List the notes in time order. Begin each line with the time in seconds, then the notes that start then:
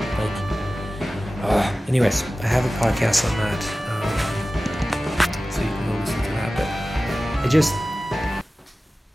0.00 A#1 A#2 A#3 D5, snare, open hi-hat
0.12 G1 G2 G3, kick
0.25 D5
0.36 G1 G2
0.48 muted distorted electric guitar stroke, muted picked electric bass stroke, kick, snare, open hi-hat
0.60 G1 G2
0.73 G1 G2
1.00 F1 F2 F3, snare, open hi-hat
1.13 G1 G2
1.24 G1 G2
1.37 G1 G2
1.50 G1 G2, kick, snare, open hi-hat
1.64 G1 G2
1.75 muted distorted electric guitar stroke, muted picked electric bass stroke
2.00 G1 G2 G3, snare, open hi-hat
2.13 F1 F2 F3, kick
2.27 G1 G2
2.41 muted distorted electric guitar stroke, muted picked electric bass stroke
2.51 G1 G2 G3, kick, snare, crash
2.89 A#1 A#2 A#3, kick
3.01 snare, open hi-hat
3.26 C#2 C#3 C#4 B4, kick
3.38 G1
3.42 G2
3.52 G1 G2 D5, snare, open hi-hat
4.01 A#1 A#2 A#3 E5, snare, open hi-hat
4.13 G1 G2 G3, kick
4.30 D5
4.40 G1 G2
4.54 F1 F2 F3, kick, snare, open hi-hat
4.79 A#1 A#2 A#3, kick
4.91 D2 D3 D4
5.06 snare, open hi-hat
5.15 F2 F3 F4, kick
5.29 G1 G2 G3
5.56 kick, snare, open hi-hat
6.07 A#1 A#2 A#3, snare, open hi-hat
6.19 G1 G2 G3, kick
6.32 C2 C3 C4
6.44 A#1 A#2 A#3
6.56 G1 G2 G3 G5, kick, snare, crash
6.94 A#1 A#2 A#3, kick
7.08 D5, snare, open hi-hat
7.33 C#2 C#3 C#4, kick
7.37 E5
7.46 G2
7.51 G1
7.60 G1 G2 B5, snare, open hi-hat
8.11 A#1 A#2 A#3 A5, snare, open hi-hat
8.23 G1 G2 G3, kick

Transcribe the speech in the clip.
Like, uh, anyways, I have a podcast on that. Um, so you can go listen to that. But it just,